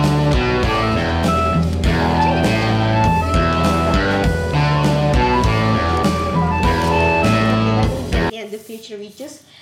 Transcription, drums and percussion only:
0.03 snare, open hi-hat
0.33 kick
0.63 kick, open hi-hat
1.23 snare, open hi-hat
1.84 kick, open hi-hat
2.43 snare, open hi-hat
3.04 kick, open hi-hat
3.34 kick
3.64 snare, open hi-hat
3.94 kick
4.10 snare
4.24 kick, open hi-hat
4.83 snare, open hi-hat
5.14 kick
5.44 kick, open hi-hat
6.03 snare, open hi-hat
6.63 kick, open hi-hat
7.23 snare, open hi-hat
7.83 kick, open hi-hat
8.13 kick

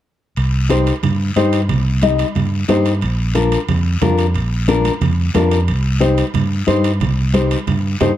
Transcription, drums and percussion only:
0.36 high timbale, long guiro
0.70 high conga, high timbale, short guiro
0.86 high timbale, short guiro
1.03 low conga, high timbale, long guiro
1.36 high conga, high timbale, short guiro
1.52 high timbale, short guiro
1.69 low conga, high timbale, long guiro
2.02 high conga, high timbale, short guiro
2.19 high timbale, short guiro
2.35 low conga, high timbale, long guiro
2.68 high conga, high timbale, low timbale, short guiro
2.85 high timbale, short guiro
3.01 high timbale, long guiro
3.35 high conga, high timbale, short guiro
3.52 high timbale, short guiro
3.69 low conga, high timbale, long guiro
4.02 high conga, low conga, high timbale, low timbale, short guiro
4.18 high timbale, short guiro
4.34 high timbale, long guiro
4.68 high conga, high timbale, short guiro
4.84 high conga, high timbale, short guiro
5.01 low conga, high timbale, long guiro
5.34 high conga, high timbale, low timbale, short guiro
5.51 high timbale, short guiro
5.68 high timbale, long guiro
6.01 high conga, high timbale, short guiro
6.17 high timbale, short guiro
6.34 low conga, high timbale, long guiro
6.67 high conga, high timbale, short guiro
6.84 high timbale, short guiro
7.00 low conga, high timbale, long guiro
7.34 high conga, high timbale, short guiro
7.51 high timbale, short guiro
7.67 low conga, high timbale, long guiro
8.01 high conga, low conga, high timbale, low timbale, short guiro

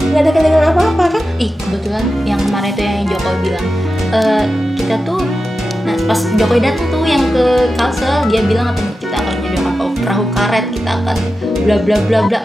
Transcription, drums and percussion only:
0.00 kick, snare, hi-hat pedal, ride
0.40 kick, ride
0.79 kick, snare, hi-hat pedal, ride
1.05 ride
1.20 kick, ride
1.59 kick, snare, hi-hat pedal, ride
1.85 ride
1.99 kick, ride
2.39 kick, snare, hi-hat pedal, ride
2.65 ride
2.79 kick, ride
3.19 kick, snare, hi-hat pedal, ride
3.45 ride
3.58 kick, ride
3.99 kick, snare, hi-hat pedal, ride
4.24 ride
4.39 kick, ride
4.79 kick, snare, hi-hat pedal, ride
5.19 kick, ride
5.44 ride
5.58 kick, snare, hi-hat pedal, ride
5.98 kick, ride
6.38 kick, snare, hi-hat pedal, ride
6.78 kick, ride
7.17 kick, snare, hi-hat pedal, ride
7.57 kick, ride
7.97 kick, snare, hi-hat pedal, ride
8.23 ride
8.37 kick, ride
8.77 kick, snare, hi-hat pedal, ride
9.16 kick, ride
9.56 kick, snare, hi-hat pedal, ride
9.96 kick, ride
10.36 kick, snare, hi-hat pedal, ride
10.76 kick, ride
11.16 kick, snare, hi-hat pedal, ride
11.56 kick, ride
11.95 kick, hi-hat pedal, ride

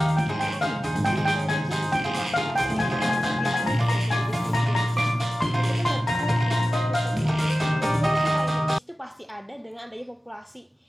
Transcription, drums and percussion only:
0.08 closed hi-hat
0.18 kick, closed hi-hat, long guiro
0.41 cross-stick, closed hi-hat
0.52 closed hi-hat
0.62 kick, closed hi-hat, short guiro
0.84 closed hi-hat
0.96 closed hi-hat
1.05 kick, closed hi-hat, long guiro
1.27 cross-stick, closed hi-hat, short guiro
1.39 closed hi-hat
1.48 kick, closed hi-hat, short guiro
1.71 closed hi-hat, short guiro
1.82 closed hi-hat
1.93 kick, closed hi-hat, long guiro
2.14 cross-stick, closed hi-hat
2.26 closed hi-hat
2.36 kick, closed hi-hat, short guiro
2.58 closed hi-hat
2.70 closed hi-hat
2.80 kick, closed hi-hat, long guiro
3.02 cross-stick, closed hi-hat, short guiro
3.13 closed hi-hat
3.23 kick, closed hi-hat, short guiro
3.45 closed hi-hat, short guiro
3.57 closed hi-hat
3.67 kick, closed hi-hat, long guiro
3.89 cross-stick, closed hi-hat
4.01 closed hi-hat
4.11 kick, closed hi-hat, short guiro
4.33 cross-stick, closed hi-hat
4.44 closed hi-hat
4.54 kick, closed hi-hat, long guiro
4.76 cross-stick, closed hi-hat, short guiro
4.88 closed hi-hat
4.98 kick, cross-stick, closed hi-hat, short guiro
5.20 closed hi-hat, short guiro
5.31 closed hi-hat
5.42 kick, closed hi-hat, long guiro
5.64 cross-stick, closed hi-hat
5.75 closed hi-hat
5.86 kick, closed hi-hat, short guiro
6.07 closed hi-hat
6.19 closed hi-hat
6.29 kick, closed hi-hat, long guiro
6.51 cross-stick, closed hi-hat, short guiro
6.63 closed hi-hat
6.73 kick, closed hi-hat, short guiro
6.95 closed hi-hat, short guiro
7.07 closed hi-hat
7.17 kick, closed hi-hat, long guiro
7.38 cross-stick, closed hi-hat
7.50 closed hi-hat
7.60 kick, closed hi-hat, short guiro
7.82 closed hi-hat
7.94 closed hi-hat
8.04 kick, closed hi-hat, long guiro
8.26 cross-stick, closed hi-hat, short guiro
8.37 closed hi-hat
8.47 kick, closed hi-hat, short guiro
8.69 closed hi-hat, short guiro

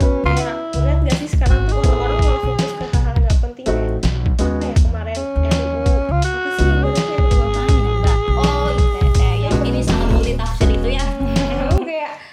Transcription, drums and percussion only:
0.00 kick, closed hi-hat
0.37 closed hi-hat
0.73 closed hi-hat
1.10 snare, closed hi-hat
1.33 kick
1.46 kick, closed hi-hat
1.69 closed hi-hat
1.84 kick, closed hi-hat
2.19 kick, closed hi-hat
2.59 snare, closed hi-hat
2.81 snare
2.93 kick, closed hi-hat
3.16 kick
3.30 kick, closed hi-hat
3.66 closed hi-hat
4.03 snare, closed hi-hat
4.26 kick
4.39 closed hi-hat
4.61 closed hi-hat
4.76 kick, closed hi-hat
5.15 closed hi-hat
5.51 snare, closed hi-hat
5.86 kick, closed hi-hat
6.22 closed hi-hat
6.58 closed hi-hat
6.95 snare, closed hi-hat
7.18 kick
7.31 kick, closed hi-hat
7.54 closed hi-hat
7.69 kick, closed hi-hat
8.04 kick, closed hi-hat
8.44 snare, closed hi-hat
8.66 snare
8.78 kick, closed hi-hat
9.01 kick
9.14 kick, closed hi-hat
9.51 closed hi-hat
9.88 snare, closed hi-hat
10.11 kick
10.23 closed hi-hat
10.46 closed hi-hat
10.61 kick, closed hi-hat
10.99 closed hi-hat
11.36 snare, closed hi-hat
11.71 kick, closed hi-hat

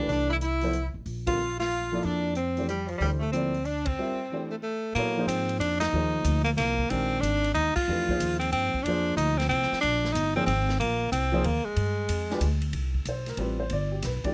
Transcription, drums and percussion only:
0.09 open hi-hat
0.41 closed hi-hat
0.61 open hi-hat
0.73 closed hi-hat
1.06 open hi-hat
1.27 kick, ride
1.60 snare, open hi-hat
1.71 open hi-hat
2.03 open hi-hat
2.35 closed hi-hat
2.57 open hi-hat
2.69 closed hi-hat
2.88 open hi-hat
3.01 open hi-hat
3.33 closed hi-hat
3.54 open hi-hat
3.65 open hi-hat
3.86 kick, ride
4.96 ride
5.29 hi-hat pedal, ride
5.49 ride
5.61 ride
5.81 snare, ride
6.24 hi-hat pedal, ride
6.46 ride
6.58 snare, ride
6.79 kick
6.90 ride
7.23 hi-hat pedal, ride
7.44 ride
7.55 ride
7.76 kick, crash
8.09 kick
8.20 hi-hat pedal, ride
8.41 ride
8.53 ride
8.74 kick
8.86 ride
9.18 hi-hat pedal, ride
9.40 snare, ride
9.51 ride
9.62 snare
9.73 snare
9.83 ride
10.05 snare
10.15 hi-hat pedal, ride
10.48 ride
10.69 snare
10.81 ride
11.13 hi-hat pedal, ride
11.44 ride
11.76 ride
12.09 hi-hat pedal, ride
12.30 snare
12.41 hi-hat pedal, ride
12.62 ride
12.73 ride
12.95 kick
13.05 hi-hat pedal, ride
13.26 snare, ride
13.37 ride
13.70 ride
14.02 snare, hi-hat pedal, ride
14.24 kick, ride

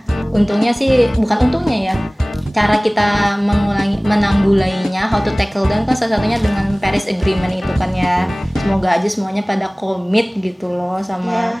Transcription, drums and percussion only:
0.09 kick, closed hi-hat
0.22 muted conga
0.35 closed hi-hat, high conga
0.61 snare, closed hi-hat
0.87 closed hi-hat, low conga
1.14 kick, closed hi-hat
1.29 muted conga
1.40 kick, closed hi-hat, high conga
1.67 snare, closed hi-hat, muted conga, high conga
1.82 muted conga
1.93 closed hi-hat, low conga
2.20 kick, closed hi-hat
2.34 muted conga
2.46 closed hi-hat, high conga
2.73 snare, closed hi-hat
3.00 closed hi-hat, low conga
3.26 closed hi-hat, muted conga
3.40 muted conga
3.52 kick, closed hi-hat, high conga
3.79 snare, closed hi-hat, muted conga, high conga
3.93 muted conga
4.05 closed hi-hat, low conga
4.31 kick, closed hi-hat
4.46 muted conga
4.58 closed hi-hat, high conga
4.84 snare, closed hi-hat, muted conga
5.11 closed hi-hat, low conga
5.38 kick, closed hi-hat, muted conga
5.52 muted conga
5.64 kick, closed hi-hat, high conga
5.91 snare, closed hi-hat, muted conga, high conga
6.17 closed hi-hat, low conga
6.43 kick, closed hi-hat
6.70 open hi-hat, high conga
6.96 snare, closed hi-hat
7.10 muted conga
7.22 kick, open hi-hat, low conga
7.37 low conga
7.49 closed hi-hat, muted conga
7.64 muted conga
7.76 kick, open hi-hat, high conga
8.03 snare, closed hi-hat, muted conga, high conga
8.17 muted conga
8.29 open hi-hat, high conga, low conga
8.55 snare, crash, high conga

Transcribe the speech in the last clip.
Untungnya sih bukan untungnya ya cara kita mengulangi menanggulainya how to tackle down kan salah satunya dengan Paris Agreement itu kan ya. Semoga aja semuanya pada komit gitu loh sama Ya.